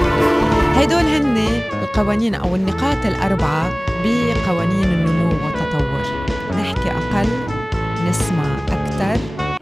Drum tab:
HH |x-x-x-x-x-x-x-x-|x-x-x-x-x-x-x-x-|x-x-x-x-x-x-x-x-|x-x-x-x-x-x-x-x-|
SD |----o-------o---|----o--o----o---|----o-------o---|----o-------o---|
BD |o---o---o---o---|o---o---o---o---|o---o---o---o---|o---o---o---o---|

HH |x-x-x-x-x-x-x-x-|
SD |----o--o----o---|
BD |o---o---o---o---|